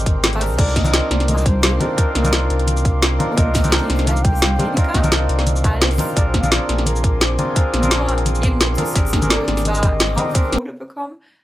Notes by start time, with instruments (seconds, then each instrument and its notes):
Already playing: sub bass G#1, tine electric piano D3 C4 D4 G4 G#4 A#4, ambient pad A#4 G5 C6 D6, flugelhorn D#5
0.06 kick, closed hi-hat, cabasa
0.24 snare, closed hi-hat, cabasa
0.33 closed hi-hat
0.40 tine electric piano C4 D4 G4 G#4 A#4, closed hi-hat, cabasa
0.50 sub bass C2
0.58 sub bass C2, tine electric piano C4 D4 D#4 F4 A#4, flugelhorn D5, ambient pad F5 C6, kick, closed hi-hat, crash, cabasa
0.76 flugelhorn D#5, kick, snare, closed hi-hat
0.84 tine electric piano C4 D4 D#4 F4 A#4, closed hi-hat, high conga, cabasa
0.94 snare, closed hi-hat, cabasa
1.11 sub bass C2, flugelhorn D5, snare, closed hi-hat
1.20 snare, closed hi-hat
1.28 flugelhorn D#5, closed hi-hat, high conga, cabasa
1.38 cabasa
1.46 flugelhorn C5, kick, closed hi-hat, cabasa
1.63 snare, closed hi-hat, cabasa
1.79 tine electric piano C4 D4 D#4 F4 A#4, flugelhorn C5, closed hi-hat, high conga, cabasa
1.97 tine electric piano C4 D4 D#4 F4 A#4, flugelhorn A#4, kick, closed hi-hat, cabasa
2.15 sub bass C2, flugelhorn A#4, snare, closed hi-hat
2.22 tine electric piano C4 D4 D#4 F4, closed hi-hat, high conga, cabasa
2.26 tine electric piano A#4
2.33 snare, closed hi-hat, cabasa
2.50 sub bass C2, closed hi-hat
2.59 closed hi-hat
2.67 closed hi-hat, high conga, cabasa
2.77 cabasa
2.85 kick, closed hi-hat, cabasa
3.02 snare, closed hi-hat, cabasa
3.19 tine electric piano C4 D4 D#4 F4 A#4, closed hi-hat, high conga, cabasa
3.36 sub bass C2, tine electric piano C4 D4 D#4 F4 A#4, flugelhorn D#5, kick, closed hi-hat, cabasa
3.55 kick, snare, closed hi-hat
3.62 tine electric piano C4 D4 D#4 F4 A#4, closed hi-hat, high conga, cabasa
3.72 flugelhorn C5, snare, closed hi-hat, cabasa
3.90 sub bass C2, snare, closed hi-hat
3.99 snare, closed hi-hat
4.07 flugelhorn F5, closed hi-hat, high conga, cabasa
4.16 cabasa
4.25 flugelhorn G5, kick, closed hi-hat, cabasa
4.42 snare, closed hi-hat, cabasa
4.58 tine electric piano C4 D4 D#4 F4 A#4, closed hi-hat, high conga, cabasa
4.76 tine electric piano C4 D4 D#4 F4 A#4, flugelhorn F5, kick, closed hi-hat, cabasa
4.94 sub bass C2, flugelhorn D#5, kick, snare, closed hi-hat, cabasa
5.02 tine electric piano C4 D4 D#4 F4 A#4, closed hi-hat, high conga, cabasa
5.12 snare, closed hi-hat, cabasa
5.29 sub bass C2, flugelhorn D5, closed hi-hat
5.39 snare, closed hi-hat
5.47 closed hi-hat, high conga, cabasa
5.56 cabasa
5.64 kick, closed hi-hat, cabasa
5.82 snare, closed hi-hat, cabasa
5.91 closed hi-hat
5.98 tine electric piano C4 D4 D#4 F4 A#4, closed hi-hat, high conga, cabasa
6.16 sub bass A#1, tine electric piano C4 D4 F4 G#4 A#4, ambient pad A#4 G#5 C6 D6, flugelhorn D5, kick, closed hi-hat, cabasa
6.28 flugelhorn C5
6.34 kick, snare, closed hi-hat
6.40 tine electric piano C4 D4 F4, flugelhorn F5, closed hi-hat, high conga, cabasa
6.44 tine electric piano G#4 A#4
6.51 flugelhorn D5, snare, closed hi-hat, cabasa
6.69 sub bass A#1, snare, closed hi-hat
6.78 snare, closed hi-hat
6.86 flugelhorn A#4, closed hi-hat, high conga, cabasa
6.96 cabasa
7.04 kick, closed hi-hat, cabasa
7.21 flugelhorn C5, snare, closed hi-hat, cabasa
7.38 tine electric piano C4 D4 F4 G#4 A#4, closed hi-hat, high conga, cabasa
7.55 tine electric piano C4 D4 F4 G#4 A#4, flugelhorn C5, kick, closed hi-hat, cabasa
7.73 sub bass A#1, snare, closed hi-hat
7.81 tine electric piano C4 D4 F4 G#4 A#4, closed hi-hat, high conga, cabasa
7.91 snare, closed hi-hat, cabasa
8.08 sub bass A#1, closed hi-hat
8.18 closed hi-hat
8.26 closed hi-hat, high conga, cabasa
8.35 cabasa
8.43 kick, closed hi-hat, cabasa
8.61 snare, closed hi-hat, cabasa
8.77 tine electric piano C4 D4 F4 G#4 A#4, closed hi-hat, high conga, cabasa
8.94 sub bass G#1, tine electric piano C4 D4 G4 G#4 A#4, ambient pad G5 D6, kick, closed hi-hat, cabasa
9.13 kick, snare, closed hi-hat
9.20 tine electric piano D3 C4 G4 G#4 A#4, closed hi-hat, high conga, cabasa
9.30 flugelhorn D5, snare, closed hi-hat, cabasa
9.48 sub bass G#1, snare, closed hi-hat
9.57 snare, closed hi-hat
9.65 flugelhorn D#5, closed hi-hat, high conga, cabasa
9.75 cabasa
9.83 kick, closed hi-hat, cabasa
10.00 snare, closed hi-hat, cabasa
10.17 tine electric piano C4 D4 G4 G#4 A#4, flugelhorn D#5, closed hi-hat, high conga, cabasa
10.34 tine electric piano C4 D4 G4 G#4 A#4, flugelhorn C5, kick, closed hi-hat, cabasa
10.52 sub bass G#1, snare, closed hi-hat, cabasa